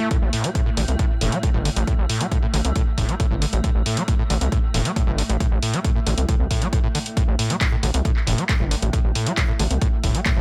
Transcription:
Already playing: A2 A3
0.11 A2, kick, closed hi-hat
0.22 A1
0.33 A2, open hi-hat
0.44 G3, closed hi-hat
0.55 A2, kick, closed hi-hat
0.66 A2
0.77 A1 D3, open hi-hat
0.88 C2, closed hi-hat
0.99 A2, kick, closed hi-hat
1.21 E1 A2, open hi-hat
1.32 G3, closed hi-hat
1.43 A2, kick, closed hi-hat
1.54 G1 A2
1.65 D3, open hi-hat
1.76 A1, closed hi-hat
1.87 A2, kick, closed hi-hat
1.98 A1
2.09 A2, open hi-hat
2.20 G3, closed hi-hat
2.31 A2, kick, closed hi-hat
2.43 A2
2.54 A1 D3, open hi-hat
2.65 C2, closed hi-hat
2.76 A2, kick, closed hi-hat
2.98 E1 A2, kick, open hi-hat
3.09 G3, closed hi-hat
3.20 A2, kick, closed hi-hat
3.31 G1 A2
3.42 D3, open hi-hat
3.53 A1, closed hi-hat
3.64 A2, kick, closed hi-hat
3.75 A1
3.86 A2, open hi-hat
3.97 G3, closed hi-hat
4.08 A2, kick, closed hi-hat
4.19 A2
4.30 A1 D3, open hi-hat
4.41 C2, closed hi-hat
4.52 A2, kick, closed hi-hat
4.74 E1 A2, open hi-hat
4.85 G3, closed hi-hat
4.96 A2, kick, closed hi-hat
5.07 G1 A2
5.18 D3, open hi-hat
5.29 A1, closed hi-hat
5.40 A2, kick, closed hi-hat
5.52 A1
5.62 A2, open hi-hat
5.74 G3, closed hi-hat
5.84 A2, kick, closed hi-hat
5.96 A2
6.07 A1 D3, open hi-hat
6.18 C2, closed hi-hat
6.29 A2, kick, closed hi-hat
6.40 C2
6.51 A2, kick, open hi-hat
6.62 G3, closed hi-hat
6.73 A2, kick, closed hi-hat
6.84 A2
6.95 D3, open hi-hat
7.06 closed hi-hat
7.17 A2 A3, kick, closed hi-hat
7.28 A1
7.39 A2, open hi-hat
7.50 G3, closed hi-hat
7.61 A2, kick, clap, closed hi-hat
7.72 A2
7.83 A1 D3, open hi-hat
7.94 C2, closed hi-hat
8.05 A2, kick, closed hi-hat
8.16 clap
8.27 E1 A2, open hi-hat
8.38 G3, closed hi-hat
8.49 A2, kick, clap, closed hi-hat
8.60 G1 A2
8.71 D3, open hi-hat
8.82 A1, closed hi-hat
8.93 A2, kick, closed hi-hat
9.04 A1
9.15 A2, open hi-hat
9.26 G3, closed hi-hat
9.37 A2, kick, clap, closed hi-hat
9.48 A2
9.59 A1 D3, open hi-hat
9.71 C2, closed hi-hat
9.81 A2, kick, closed hi-hat
10.04 E1 A2, kick, open hi-hat
10.14 G3, closed hi-hat
10.25 A2, kick, clap, closed hi-hat
10.37 G1 A2

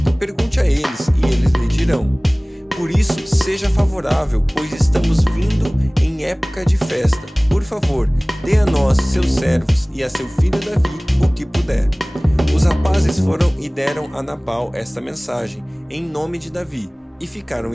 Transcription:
0.06 kick, closed hi-hat, low bongo
0.38 kick, open hi-hat, low bongo
0.53 C2
0.61 A1
0.76 closed hi-hat
0.85 cross-stick, clap, open hi-hat
1.00 low bongo
1.08 A1, kick
1.23 open hi-hat, low bongo
1.32 open hi-hat
1.46 kick
1.55 cross-stick
1.70 closed hi-hat
1.78 A1, open hi-hat
1.93 closed hi-hat, low bongo
2.01 C2
2.25 kick, open hi-hat
2.71 cross-stick, open hi-hat
2.94 kick
3.09 open hi-hat, low bongo
3.18 open hi-hat
3.32 kick
3.41 cross-stick
3.56 closed hi-hat
3.64 A1, open hi-hat
3.79 kick, closed hi-hat, low bongo
4.11 kick, open hi-hat, low bongo
4.26 G1
4.34 E1
4.49 closed hi-hat
4.57 cross-stick, open hi-hat
4.72 low bongo
4.81 A1, kick
4.96 open hi-hat, low bongo
5.04 open hi-hat
5.18 kick
5.27 cross-stick
5.42 closed hi-hat
5.50 A1, open hi-hat
5.65 closed hi-hat, low bongo
5.73 C2
5.97 kick, open hi-hat
6.43 cross-stick, open hi-hat
6.66 kick
6.81 open hi-hat, low bongo
6.90 open hi-hat
7.04 kick
7.13 cross-stick
7.28 closed hi-hat
7.36 A1, open hi-hat
7.51 kick, closed hi-hat, low bongo
7.83 kick, open hi-hat, low bongo
7.98 G1
8.06 E1
8.21 closed hi-hat
8.29 cross-stick, open hi-hat
8.44 low bongo
8.52 C2, kick
8.67 open hi-hat, low bongo
8.76 open hi-hat
8.90 kick
8.99 cross-stick
9.14 closed hi-hat
9.22 C2, open hi-hat
9.37 closed hi-hat, low bongo
9.46 E2
9.69 kick, open hi-hat
10.15 cross-stick, open hi-hat
10.38 kick
10.53 open hi-hat, low bongo
10.62 open hi-hat
10.76 kick
10.85 cross-stick
11.00 closed hi-hat
11.08 C2, open hi-hat
11.23 kick, closed hi-hat, low bongo
11.54 kick, open hi-hat, low bongo
11.69 G1
11.78 G1
11.92 closed hi-hat
12.01 cross-stick, open hi-hat
12.15 low bongo
12.24 D2, kick
12.39 open hi-hat, low bongo
12.48 open hi-hat
12.62 kick
12.71 cross-stick
12.86 closed hi-hat
12.94 D2, open hi-hat
13.09 closed hi-hat, low bongo
13.17 F#2
13.41 kick, open hi-hat
13.87 cross-stick, open hi-hat

